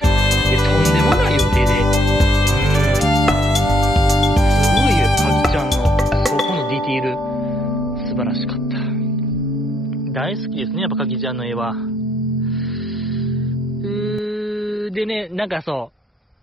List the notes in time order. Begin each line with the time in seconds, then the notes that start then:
Already playing: G3 A3 B3 D4 F4 G4 D5
0.04 G1 G2 C5, kick, shaker
0.18 shaker
0.31 B3, open hi-hat, shaker
0.45 G1, shaker
0.58 G4 B4, shaker
0.85 D2 D4, open hi-hat, shaker
0.99 shaker
1.12 G1, kick, snare, shaker
1.26 shaker
1.39 D4, kick, open hi-hat, claves, shaker
1.53 G1, kick, shaker
1.66 G4 B4, shaker
1.79 G1
1.93 D4 C5, open hi-hat, shaker
2.07 shaker
2.20 G1 G2, kick, shaker
2.34 shaker
2.47 B3, open hi-hat, shaker
2.61 G1, shaker
2.66 shaker
2.70 shaker
2.74 G4 D5, shaker
2.79 shaker
2.83 shaker
2.95 shaker
3.01 D2 D4 F5, open hi-hat
3.15 shaker
3.28 G1 B3 E5, snare, shaker
3.42 shaker
3.55 D4 F5, open hi-hat, claves, shaker
3.69 G1, shaker
3.82 G4, shaker
3.96 G1, kick
4.09 D4, open hi-hat, shaker
4.23 claves, shaker
4.36 G1 G2 G5, kick, shaker
4.51 shaker
4.55 shaker
4.59 open hi-hat, shaker
4.64 B3, shaker
4.77 G1, claves
4.91 G4, shaker
5.04 shaker
5.17 D2 D4, open hi-hat, shaker
5.31 shaker
5.44 F1 B3, kick, snare, shaker
5.59 shaker
5.72 D4, kick, open hi-hat, claves, shaker
5.85 G1, kick, shaker
5.99 G4, cross-stick, shaker
6.06 shaker
6.12 G1, cross-stick
6.26 D4, cross-stick, open hi-hat, shaker
6.39 cross-stick, claves, shaker
6.44 claves
6.48 claves
6.52 C#3 A3 B3
6.57 claves
6.62 claves
8.69 C#4
10.85 F2 C3